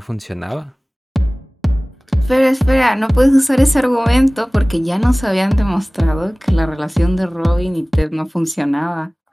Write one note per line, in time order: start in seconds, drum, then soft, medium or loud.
1.16 kick loud
1.64 kick loud
2.13 kick loud
2.61 kick loud
3.09 kick loud
3.58 kick loud
4.06 kick loud
4.55 kick loud
5.03 kick loud
5.51 kick loud
6.00 kick loud
6.48 kick loud
6.96 kick loud
7.45 kick loud
7.93 kick loud